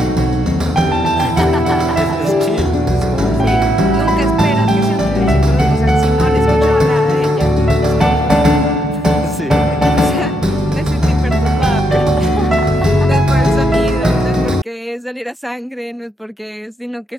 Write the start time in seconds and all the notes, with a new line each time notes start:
Already playing: B2 F#4 F#5
0.00 A3 C4 D#4, pandeiro
0.17 B1 F#3, pandeiro
0.33 pandeiro
0.46 D#2 A3 C4 D#4, pandeiro
0.60 pandeiro
0.76 E2 E3 D4 E4 G4 A4 G5, pandeiro
0.92 A5, pandeiro
1.05 A5, pandeiro
1.20 G5, pandeiro
1.36 E2 B2 D4 G4 A4 F#5, pandeiro
1.53 pandeiro
1.65 D4 G4 A4 F#5, pandeiro
1.80 pandeiro
1.96 E3 E5, pandeiro
2.13 pandeiro
2.25 D4 G4 A4 D5, pandeiro
2.41 pandeiro
2.58 E2 B2 F#4, pandeiro
2.73 D4 A4, pandeiro
2.87 B1, pandeiro
3.01 pandeiro
3.18 A1 A2 G3 C#4 E4 F#4, pandeiro
3.34 pandeiro
3.40 G5
3.47 F#5, pandeiro
3.62 pandeiro
3.78 A1 E3 G3 C#4 F#4, pandeiro
3.94 pandeiro
4.07 G3 C#4 F#4 B5, pandeiro
4.22 pandeiro
4.38 A2 G3 C#4 F#4 A5, pandeiro
4.55 pandeiro
4.68 G3 C#4 G5, pandeiro
4.82 pandeiro
4.99 A1 E3 D5, pandeiro
5.15 G3 C#4 F#4, pandeiro
5.21 F#5
5.28 C#2 E5, pandeiro
5.43 pandeiro
5.59 D2 D3 C#4 F#4 A4 F#5, pandeiro
5.75 pandeiro
5.87 F#5, pandeiro
6.03 pandeiro
6.20 D2 A2 C#4 F#4 A4, pandeiro
6.36 C#4 F#4 A4, pandeiro
6.48 C#4 F#4 A4 D5, pandeiro
6.62 C#5, pandeiro
6.80 D3, pandeiro
6.96 pandeiro
7.09 C#4 F#4 A4, pandeiro
7.24 pandeiro
7.39 D2 A2 F#4 D5, pandeiro
7.56 C#4 F#4 A4, pandeiro
7.68 D2 E5, pandeiro
7.82 D5, pandeiro
8.00 D2 A3 C#4 D4 D5 F#5 A5, pandeiro
8.30 D2 A3 C#4 D4 D5 F#5 A5, pandeiro
8.44 D2 A3 C#4 D4 D5 F#5 A5, pandeiro
9.04 D2 A3 C#4 D4 D5 F#5 A5, pandeiro
9.50 D2 A3 C#4 D4 D5 F#5 A5, pandeiro
9.75 G4
9.81 D2 A3 C#4 D4 F#4 D5 F#5 A5, pandeiro
9.97 D2 A3 C#4 D4 D5 F#5 A5, pandeiro
10.42 G1 G3 B3 D4 F#4 A4, pandeiro
10.58 pandeiro
10.72 pandeiro
10.86 D2, pandeiro
11.02 D2 D3 B3 F#4 A4, pandeiro
11.19 pandeiro
11.31 B3 F#4 A4 E5, pandeiro
11.45 F#5, pandeiro
11.62 G1 G3 G5, pandeiro
11.79 pandeiro
11.91 B3 F#4 A4 D5, pandeiro
12.06 D2, pandeiro
12.23 D3, pandeiro
12.39 B3 F#4 A4, pandeiro
12.51 E5, pandeiro
12.67 G1, pandeiro
12.84 F#1 F#3 A3 E4 G#4, pandeiro
13.00 pandeiro
13.11 G#5, pandeiro
13.28 C#2, pandeiro
13.44 A1 C#3 A3 E4 G#4, pandeiro
13.60 pandeiro
13.72 A3 E4 G#4 E5, pandeiro
13.88 pandeiro
14.03 B1 B2 D#3 A3 C4 F#4 D#5, pandeiro
14.20 pandeiro
14.34 D#3 A3 C4, pandeiro
14.48 F#2, pandeiro